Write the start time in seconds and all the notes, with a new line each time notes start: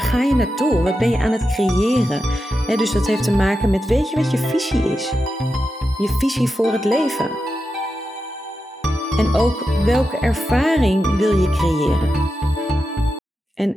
0.03 B1 D4 A4 B4 B5
0.31 B1 D4 A4 B4
0.59 A5
0.72 B1
0.86 F#5
1.00 B2
1.14 B1
1.41 B1
1.69 B1 D6
1.96 B2
2.24 B1 D4 A4 B4 D6
2.51 B1 D4 A4 B4
2.79 B5
2.92 B1
3.06 A5
3.20 B2
3.34 B1
3.61 B1
3.89 B1
4.16 C3 E4 G4 C5
4.44 E5
4.71 C2 E4 G4 C5 G5
5.13 C2
5.26 B5
5.40 C3
5.54 C2 C6
5.81 C2
6.09 C2
6.36 C3
6.64 E4 G4 B4 G5
6.92 E4 G4 B4 B5
7.19 B5
7.47 A5
7.74 G5
8.84 D2 D4 E4 A4 D5 D6
9.12 D2 C#6
9.25 D2
9.39 D2 B5
9.67 D2 D4 E4 A4 D5
9.81 D2
9.94 D2 A5
10.22 D2
10.35 D4 E4 A4 D5
10.49 D2 A5
10.77 C#2
11.04 D2 D4 E4 A4 D5 D6
11.32 D2
11.46 D2
11.59 D2 B5
11.87 D2 D4 E4 A4 D5
12.01 D2
12.14 D2 A5
12.42 D2
12.56 D4 E4 A4 D5
12.69 D2 A5
12.97 A1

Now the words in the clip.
ga je naartoe? Wat ben je aan het creëren? dus dat heeft te maken met, weet je wat je visie is? Je visie voor het leven. En ook welke ervaring wil je creëren? En